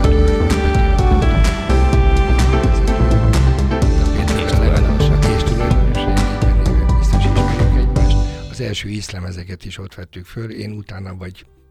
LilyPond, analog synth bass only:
\new Staff \with { instrumentName = "Analog synth bass" } { \clef bass \time 4/4 \key g \major \tempo 4 = 127 d,8. e,16 d,8 r8. d,16 r16 a,,16 r8 c,8 | c,8. b,,16 c,8 r8. b,,16 a,,16 a,,16 c,8 cis,16 r16 | d,8. d,8 r16 e,8 r16 d,16 d8 d,8 fis,,8 | g,,8. g,,8 r16 a,,8 b,,8 r8 g,,8 fis,,8 |
g,,16 r8 g,,8 r2 r8. | }